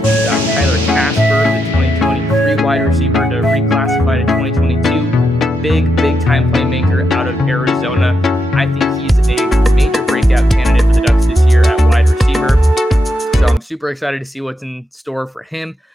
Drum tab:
HH |----------------|----------------|----------------|----------------|
SH |----------------|----------------|----------------|----------------|
SD |----------------|----------------|----------------|----------------|
BD |----------------|----------------|----------------|----------------|

HH |--x---x---x---x-|--x---x---x---x-|
SH |xxxxxxxxxxxxxxxx|xxxxxxxxxxxxxxxx|
SD |----r-rr----r---|----r-rr-------r|
BD |o-------o-o---o-|------o-o--o--o-|